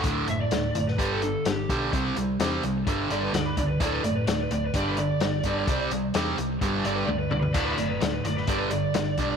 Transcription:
<<
  \new Staff \with { instrumentName = "Lead electric guitar" } { \time 4/4 \key g \major \tempo 4 = 128 r8 e''16 d''4 b'8 a'8. g'8 r8 | r2 r8 d''16 b'16 d''16 b'16 d''16 b'16 | d''16 b'16 d''16 b'16 d''16 b'16 d''16 b'16 d''16 b'16 d''4.~ | d''8 r2 d''16 b'16 d''16 b'16 d''16 b'16 |
d''16 b'16 d''16 b'16 d''16 b'16 d''16 b'16 d''16 b'16 d''4. | }
  \new Staff \with { instrumentName = "Overdriven electric guitar" } { \clef bass \time 4/4 \key g \major <d, a, d>8 <d, a,>8 <d, a,>8 <d, a,>8 <g, d g>8 <g, d>8 <g, d>8 <g, d g>8 | <c g c'>8 <c g>8 <c g c'>8 <c g>8 <g, d g>8 <g, d g>8 <g, d>8 <g, d>8 | <d, a, d>8 <d, a,>8 <d, a,>8 <d, a,>8 <g, d g>8 <g, d>8 <g, d>8 <g, d g>8 | <c g c'>8 <c g>8 <c g c'>8 <c g>8 <g, d g>8 <g, d g>8 <g, d>8 <g, d>8 |
<d, a, d>8 <d, a,>8 <d, a,>8 <d, a,>8 <g, d g>8 <g, d>8 <g, d>8 <g, d g>8 | }
  \new Staff \with { instrumentName = "Picked electric bass" } { \clef bass \time 4/4 \key g \major d,,8 fis,,8 d,,8 fis,,8 g,,4 g,,8 b,,8 | c,8 c,8 e,8 c,8 g,,8 g,,8 d,8 cis,8 | d,,8 fis,,8 d,,8 d,,8 g,,4 g,,8 g,,8 | c,8 c,8 e,8 c,8 g,,8 g,,8 d,8 cis,8 |
d,,8 fis,,8 d,,8 fis,,8 g,,4 g,,8 b,,8 | }
  \new DrumStaff \with { instrumentName = "Drums" } \drummode { \time 4/4 <hh bd>8 hh8 <hh sn>8 hh16 sn16 <hh bd>8 hh8 <hh sn>8 <hh bd>8 | <hh bd>8 hh8 <hh sn>8 hh8 <hh bd>8 hh8 <hh sn>8 <hh bd>8 | <hh bd>8 hh8 <hh sn>8 hh8 <hh bd>8 hh8 <hh sn>8 <hh bd>8 | <hh bd>8 hh8 <hh sn>8 hh8 <hh bd>8 hh8 tommh8 toml16 tomfh16 |
<cymc hh bd>8 hh8 <hh sn>8 hh16 sn16 <hh bd>8 hh8 <hh sn>8 <hh bd>8 | }
>>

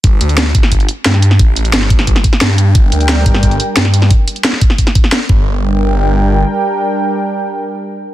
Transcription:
<<
  \new Staff \with { instrumentName = "Analog synth pad" } { \time 4/4 \key g \minor \tempo 4 = 177 r1 | r1 | <g d' bes' g''>1 | r2. r8 <g d' bes' g''>8~ |
<g d' bes' g''>1~ | <g d' bes' g''>1 | }
  \new Staff \with { instrumentName = "Detuned saw bass" } { \clef bass \time 4/4 \key g \minor g,,8 d,4 g,,4 r8 g,4 | a,,4 g,,4. r8 g,4 | g,,8 d,4 g,,4 r8 g,4 | r2. r8 g,,8~ |
g,,2. r4 | r1 | }
  \new DrumStaff \with { instrumentName = "Drums" } \drummode { \time 4/4 <hh bd>8 hh16 hh16 <hh sn>8 <hh bd>16 sn16 <hh bd>16 hh16 hh8 <hh sn>16 sn16 hh16 sn16 | <hh bd>8 hh16 hh16 <hh sn>16 sn16 <hh bd>16 sn16 <hh bd>16 <hh sn>16 <hh bd>16 sn16 <hh sn>8 hh8 | <hh bd>8 hh16 hh16 <hh sn>8 <hh bd>16 sn16 <hh bd>16 hh16 hh8 <hh sn>16 sn16 hh16 sn16 | <hh bd>8 hh16 hh16 <hh sn>16 sn16 <hh bd>16 sn16 <hh bd>16 <hh sn>16 <hh bd>16 sn16 <hh sn>8 bd8 |
r4 r4 r4 r4 | r4 r4 r4 r4 | }
>>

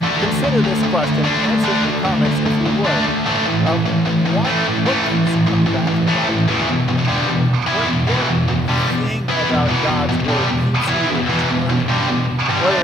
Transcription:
\new Staff \with { instrumentName = "Distorted electric guitar" } { \clef bass \time 4/4 \key d \lydian \tempo 4 = 149 <d a d'>8 <d a>8 <d a>8 <d a>8 <d a>8 <d a>8 <d a d'>8 <d a>8 | <d a d'>8 <d a>8 <d a>8 <d a>8 <d a>8 <d a>8 <d a d'>8 <d a>8 | <a, e a>8 <a, e>8 <a, e>8 <a, e>8 <a, e>8 <a, e>8 <a, e a>8 <a, e>8 | <a, e a>8 <a, e>8 <a, e>8 <a, e>8 <a, e>8 <a, e>8 <a, e a>8 <a, e>8 |
<e, b, e>8 <e, b,>8 <e, b,>8 <g, d g>8 <e, b,>8 r8 <e b e'>8 <e, b,>8 | <e, b, e>8 <e, b,>8 <e, b,>8 <g, d g>8 <e, b,>8 r8 <e b e'>8 <e, b,>8 | <e, b, e>8 <e, b,>8 <e, b,>8 <g, d g>8 <e, b,>8 r8 <e b e'>8 <e, b,>8 | <e, b, e>8 <e, b,>8 <e, b,>8 <g, d g>8 <e, b,>8 r8 <g, d g>8 <d a d'>8 | }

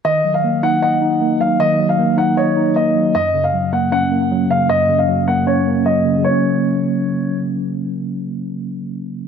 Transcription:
<<
  \new Staff \with { instrumentName = "Grand piano" } { \time 4/4 \key fis \major \tempo 4 = 155 dis''8. eis''8. fis''8 fis''4. eis''8 | dis''8. eis''8. fis''8 cis''4 dis''4 | dis''8. eis''8. fis''8 fis''4. eis''8 | dis''8. eis''8. fis''8 cis''4 dis''4 |
cis''2. r4 | r1 | }
  \new Staff \with { instrumentName = "Tine electric piano" } { \clef bass \time 4/4 \key fis \major dis8 fis8 ais8 dis'8 dis''8 dis'8 ais8 fis8 | dis8 fis8 ais8 dis'8 dis''8 dis'8 ais8 fis8 | fis,8 cis8 fis8 ais8 cis'8 ais8 fis8 cis8 | fis,8 cis8 fis8 ais8 cis'8 ais8 fis8 cis8 |
<cis fis ais cis'>1~ | <cis fis ais cis'>1 | }
>>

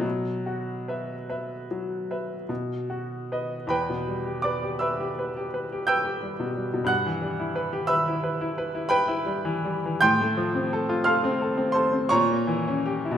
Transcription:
\new Staff \with { instrumentName = "Grand piano" } { \time 9/8 \key e \minor \tempo 4. = 55 << { fis1 r8 | <b' g'' b''>4 <d'' d'''>8 <e'' b'' e'''>4. <g'' e''' g'''>4. | <fis'' fis'''>4. <e'' b'' e'''>4. <b' g'' b''>4. | <g'' c''' g'''>4. <f'' c''' f'''>4 <c'' c'''>8 <cis'' ais'' cis'''>4. | } \\ { b,8 fis'8 <b' e''>8 <b' e''>8 fis8 <b' e''>8 b,8 fis'8 <b' dis''>8 | e,16 b,16 g16 g'16 b'16 g'16 b'16 g'16 b'16 g'16 b'16 g'16 b'16 g'16 g16 b,16 g16 b,16 | g,16 e16 g16 e'16 b'16 g'16 b'16 e'16 b'16 e'16 b'16 e'8 e'16 g16 e16 g16 e16 | a,16 a16 f16 c'16 a'16 f'16 a'16 c'16 a'16 c'16 a'16 c'16 ais,16 ais16 e16 cis'16 g'16 e'16 | } >> }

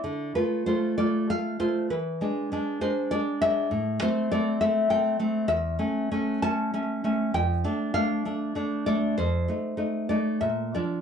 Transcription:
\new Staff \with { instrumentName = "Nylon-string guitar" } { \time 3/4 \key a \minor \tempo 4 = 98 << { d''8 b'8 c''8 d''8 f''8 c''8 | b'4. c''8 d''8 e''8~ | e''8 c''8 d''8 e''8 g''8 r8 | \key d \minor e''4. a''4. |
g''4 f''4. d''8 | c''4. d''8 e''8 d''8 | } \\ { d8 <a f'>8 <a f'>8 <a f'>8 <a f'>8 <a f'>8 | e8 <gis d'>8 <gis d'>8 <gis d'>8 <gis d'>8 <gis d'>8 | a,8 <a c'>8 <a c'>8 <a c'>8 <a c'>8 <a c'>8 | e,8 <a cis'>8 <a cis'>8 <a cis'>8 <a cis'>8 <a cis'>8 |
f,8 <a d'>8 <a d'>8 <a d'>8 <a d'>8 <a d'>8 | f,8 <a ees'>8 <a ees'>8 <a ees'>8 bes,8 <f d'>8 | } >> }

